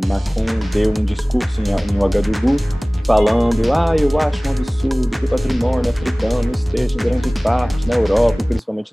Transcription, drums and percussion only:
0.03 kick, closed hi-hat, crash
0.15 closed hi-hat
0.26 snare, open hi-hat
0.38 closed hi-hat
0.49 kick, clap, closed hi-hat
0.61 cross-stick, snare
0.72 clap, open hi-hat
0.84 closed hi-hat
0.96 kick, closed hi-hat
1.08 closed hi-hat
1.19 cross-stick, open hi-hat
1.31 closed hi-hat
1.42 kick, clap, closed hi-hat
1.54 closed hi-hat
1.65 open hi-hat
1.78 kick, cross-stick, snare, closed hi-hat
1.89 kick, closed hi-hat
2.01 closed hi-hat
2.12 snare, open hi-hat
2.24 clap, closed hi-hat
2.35 kick, clap, closed hi-hat
2.47 cross-stick, snare, closed hi-hat
2.58 open hi-hat
2.71 closed hi-hat
2.82 kick, closed hi-hat
2.94 closed hi-hat
3.05 open hi-hat
3.17 closed hi-hat
3.28 kick, clap, closed hi-hat
3.40 closed hi-hat
3.51 cross-stick, open hi-hat
3.64 kick, snare, closed hi-hat
3.75 kick, closed hi-hat
3.87 closed hi-hat
3.98 snare, open hi-hat
4.10 closed hi-hat
4.21 kick, clap, closed hi-hat
4.33 cross-stick, snare
4.44 clap, open hi-hat
4.57 closed hi-hat
4.68 kick, closed hi-hat
4.80 closed hi-hat
4.91 cross-stick, open hi-hat
5.03 closed hi-hat
5.14 kick, clap, closed hi-hat
5.26 closed hi-hat
5.37 open hi-hat
5.50 kick, cross-stick, snare, closed hi-hat
5.61 kick, closed hi-hat
5.73 closed hi-hat
5.84 kick, snare, open hi-hat
5.96 clap, closed hi-hat
6.07 kick, clap, closed hi-hat
6.19 cross-stick, snare, closed hi-hat
6.31 open hi-hat
6.43 closed hi-hat
6.54 kick, closed hi-hat
6.66 closed hi-hat
6.77 open hi-hat
6.89 closed hi-hat
7.00 kick, clap, closed hi-hat
7.12 closed hi-hat
7.24 cross-stick, open hi-hat
7.36 kick, snare, closed hi-hat
7.47 kick, closed hi-hat
7.59 closed hi-hat
7.70 snare, open hi-hat
7.82 closed hi-hat
7.93 kick, clap, closed hi-hat
8.05 cross-stick, snare
8.16 clap, open hi-hat
8.29 closed hi-hat
8.40 kick, closed hi-hat
8.52 closed hi-hat

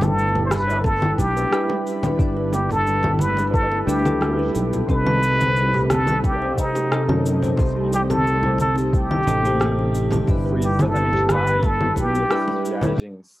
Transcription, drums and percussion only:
0.01 high bongo, high conga, low conga, cabasa
0.18 cabasa
0.35 high bongo, low conga
0.51 cross-stick, high conga, cabasa
0.70 cabasa
0.84 kick, high bongo, cabasa
1.02 low conga
1.18 kick, high bongo, cabasa
1.37 cabasa
1.53 cross-stick, cabasa
1.69 high bongo
1.87 cabasa
2.03 high bongo, low conga, cabasa
2.19 kick, cabasa
2.53 high bongo, cabasa
2.69 high conga, low conga, cabasa
2.87 high bongo, cabasa
3.03 low conga
3.19 high conga, cabasa
3.37 high bongo, cabasa
3.54 kick, cabasa
3.72 high bongo
3.89 cabasa
4.06 low conga, cabasa
4.21 cross-stick, high bongo, cabasa
4.55 high bongo, cabasa
4.73 low conga, cabasa
4.89 kick, cabasa
5.07 high bongo, low conga
5.23 cabasa
5.41 high bongo, high conga, low conga, cabasa
5.57 cabasa
5.75 low conga
5.90 cross-stick, high bongo, high conga, cabasa
6.07 low conga, cabasa
6.24 kick, high bongo, cabasa
6.58 kick, cabasa
6.75 high bongo, cabasa
6.92 cross-stick, cabasa
7.09 high bongo, low conga
7.26 cabasa
7.42 low conga, cabasa
7.57 kick, high bongo, cabasa
7.93 high bongo, cabasa
8.10 high conga, low conga, cabasa
8.27 cabasa
8.43 high bongo, low conga
8.58 high conga, cabasa
8.76 high bongo, cabasa
8.93 kick, cabasa
9.11 low conga
9.27 high bongo, cabasa
9.45 cabasa
9.60 cross-stick, high bongo, cabasa
9.95 cabasa
10.11 high bongo, low conga, cabasa
10.28 kick, high bongo, cabasa
10.62 cabasa
10.79 high bongo, high conga, low conga, cabasa
10.96 cabasa
11.13 high bongo, low conga
11.29 cross-stick, high conga, cabasa
11.47 cabasa
11.63 kick, high bongo, cabasa
11.81 low conga
11.96 kick, high bongo, cabasa
12.15 cabasa
12.31 cross-stick, cabasa
12.48 high bongo
12.65 cabasa
12.81 high bongo, low conga, cabasa

